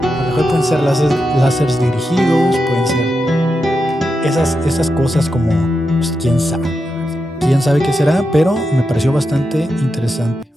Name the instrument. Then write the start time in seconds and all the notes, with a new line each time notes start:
steel-string acoustic guitar
0.02 B2 F#4
0.39 G4
0.75 D#4
1.10 B3 F#4
1.46 D#4
1.82 B4
2.17 C3 G4
2.54 B4
2.89 B4
3.27 E3 E4
3.63 G4
4.01 E4
4.38 E2 E3
5.13 E3
5.50 E3
5.88 E3
6.26 D5
6.63 E2 E4
7.41 E3 F#4
7.80 G4
8.17 B2
8.56 E4
8.94 E2 A3
9.33 A3
9.69 E3 A3
10.08 A3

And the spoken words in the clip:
A lo mejor pueden ser láseres, dirigidos, pueden ser esas, esas cosas como, pues quién sabe, la verdad. Quién sabe qué será, pero me pareció bastante interesante.